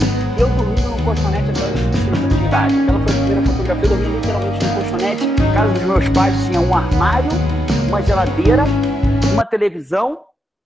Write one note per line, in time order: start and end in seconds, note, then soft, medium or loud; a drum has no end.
0.00 0.28 G#1 loud
0.00 0.97 G#2 medium
0.00 2.28 B2 medium
0.00 0.97 F#3 medium
0.00 0.38 B3 loud
0.00 0.97 B3 medium
0.00 0.96 D#4 loud
0.00 2.28 G#4 medium
0.00 2.27 F#5 medium
0.00 snare loud
0.00 ride medium
0.00 tambourine medium
0.21 ride soft
0.38 0.70 B1 medium
0.38 1.50 B3 medium
0.38 kick medium
0.38 ride medium
0.38 tambourine soft
0.59 ride soft
0.77 kick loud
0.77 ride medium
0.77 tambourine soft
0.97 1.13 D#2 medium
0.97 1.15 F#3 soft
0.97 1.15 B3 soft
0.97 1.16 D#4 medium
0.97 ride soft
1.15 1.32 D#2 medium
1.15 1.53 G#2 medium
1.15 1.54 F#3 medium
1.15 1.55 B3 medium
1.15 1.55 D#4 medium
1.15 ride medium
1.15 tambourine medium
1.35 1.52 C#2 medium
1.35 ride soft
1.54 1.91 G#2 medium
1.54 1.93 F#3 medium
1.54 2.14 A#3 medium
1.54 1.94 D#4 medium
1.54 snare medium
1.54 tambourine medium
1.75 1.90 B1 medium
1.75 snare medium
1.92 2.09 F#1 medium
1.92 2.12 G#2 medium
1.92 2.13 F#3 medium
1.92 2.12 B3 medium
1.92 2.11 D#4 medium
1.92 snare medium
1.92 tambourine soft
2.12 2.28 G1 medium
2.12 2.32 F#3 soft
2.12 2.32 B3 soft
2.12 2.32 C#4 medium
2.12 2.31 D#4 medium
2.12 snare medium
2.30 2.62 G#1 loud
2.30 2.89 D#3 medium
2.30 2.90 G3 medium
2.30 2.90 A#3 medium
2.30 5.36 C#4 medium
2.30 2.51 D#4 loud
2.30 2.88 D#4 medium
2.30 5.36 G4 medium
2.30 5.35 D#5 medium
2.30 kick loud
2.30 hi-hat pedal medium
2.30 ride medium
2.30 tambourine soft
2.51 3.05 C#4 loud
2.51 snare soft
2.51 ride soft
2.69 ride medium
2.69 tambourine soft
2.89 3.35 G#1 loud
2.89 3.08 G3 soft
2.89 3.09 A#3 soft
2.89 3.09 D#4 medium
2.89 kick medium
2.89 ride soft
3.08 3.66 D#3 medium
3.08 3.66 G3 medium
3.08 3.65 A#3 medium
3.08 3.48 C#4 loud
3.08 3.64 D#4 medium
3.08 snare loud
3.08 ride medium
3.08 tambourine medium
3.27 ride soft
3.46 3.77 A#1 medium
3.46 3.83 B3 medium
3.46 kick loud
3.46 ride medium
3.46 tambourine soft
3.65 4.05 G3 soft
3.65 4.05 A#3 soft
3.65 4.03 D#4 soft
3.65 ride soft
3.84 4.15 A#1 loud
3.84 4.23 A#3 medium
3.84 kick loud
3.84 ride medium
3.84 tambourine medium
4.04 4.22 G3 soft
4.04 4.22 A#3 soft
4.04 4.23 D#4 medium
4.22 4.85 G1 medium
4.22 4.59 D#3 medium
4.22 4.60 G3 medium
4.22 4.61 A#3 medium
4.22 4.62 A#3 medium
4.22 4.61 D#4 medium
4.22 ride medium
4.22 tambourine medium
4.42 ride soft
4.60 4.99 D#3 medium
4.60 5.00 G3 medium
4.60 5.00 A#3 medium
4.60 4.70 A#3 medium
4.60 5.00 D#4 medium
4.60 snare loud
4.60 ride medium
4.60 tambourine medium
4.69 4.76 B3 medium
4.78 5.22 A#3 medium
4.78 ride soft
4.99 5.20 D#3 medium
4.99 5.20 G3 medium
4.99 5.20 A#3 medium
4.99 5.18 D#4 medium
4.99 ride medium
4.99 tambourine soft
5.18 5.39 A#3 soft
5.18 5.40 C#4 medium
5.18 5.38 D#4 medium
5.18 ride soft
5.22 5.38 G3 soft
5.37 5.69 G#1 loud
5.37 5.96 G#2 medium
5.37 8.43 B2 medium
5.37 5.96 F#3 medium
5.37 5.96 B3 medium
5.37 5.59 D#4 loud
5.37 5.95 D#4 medium
5.37 8.43 G#4 medium
5.37 8.43 F#5 medium
5.37 kick loud
5.37 ride medium
5.37 tambourine soft
5.58 6.15 C#4 loud
5.58 ride soft
5.75 ride medium
5.75 tambourine soft
5.96 6.42 G#1 loud
5.96 6.14 F#3 soft
5.96 6.15 B3 soft
5.96 6.15 D#4 medium
5.96 kick medium
5.96 ride soft
6.14 6.73 G#2 medium
6.14 6.73 F#3 medium
6.14 6.73 B3 medium
6.14 6.95 C#4 loud
6.14 6.72 D#4 medium
6.14 snare loud
6.14 ride medium
6.14 tambourine medium
6.52 6.85 B1 medium
6.52 ride medium
6.52 tambourine soft
6.73 7.13 F#3 soft
6.73 7.12 B3 soft
6.73 7.10 D#4 medium
6.73 ride soft
6.91 7.23 D#2 medium
6.91 7.06 B3 loud
6.91 kick loud
6.91 ride medium
6.91 tambourine soft
7.11 7.30 F#3 soft
7.11 7.31 B3 medium
7.11 7.31 D#4 medium
7.11 ride soft
7.30 7.62 D#2 loud
7.30 7.50 G#2 medium
7.30 7.50 F#3 medium
7.30 7.71 B3 medium
7.30 7.49 B3 medium
7.30 7.48 D#4 medium
7.30 ride medium
7.30 tambourine medium
7.49 7.67 F#3 soft
7.49 7.69 B3 medium
7.49 7.68 D#4 medium
7.49 ride soft
7.68 8.00 C#2 loud
7.68 8.05 G#2 medium
7.68 8.07 F#3 medium
7.68 8.23 A#3 medium
7.68 8.08 D#4 medium
7.68 snare loud
7.68 ride medium
7.68 tambourine medium
7.88 ride soft
8.06 8.38 G1 loud
8.06 8.26 G#2 medium
8.06 8.27 F#3 medium
8.06 8.27 B3 medium
8.06 8.26 D#4 medium
8.06 kick medium
8.06 ride medium
8.06 tambourine soft
8.26 8.46 F#3 soft
8.26 8.46 B3 medium
8.26 8.46 C#4 medium
8.26 8.46 D#4 medium
8.26 ride soft
8.45 8.76 G#1 loud
8.45 9.03 G#2 medium
8.45 9.04 E3 medium
8.45 9.04 B3 medium
8.45 9.41 C#4 medium
8.45 9.02 C#4 medium
8.45 8.54 D#4 loud
8.45 9.41 B4 medium
8.45 9.41 E5 medium
8.45 kick loud
8.45 ride medium
8.65 9.19 C#4 loud
8.65 snare soft
8.65 ride soft
8.83 ride medium
9.03 9.41 G#1 medium
9.03 9.22 E3 soft
9.03 9.22 B3 medium
9.03 9.23 C#4 medium
9.03 kick medium
9.03 ride soft
9.22 9.41 G#2 medium
9.22 9.41 E3 medium
9.22 9.41 B3 medium
9.22 9.41 C#4 medium
9.22 snare loud
9.22 ride medium
9.22 tambourine medium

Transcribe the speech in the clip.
eu dormindo no colchonete até os 26 anos de idade. Aquela foi a primeira fotografia, eu dormia literalmente no colchonete. Casa dos meus pais tinha um armário, uma geladeira, uma televisão,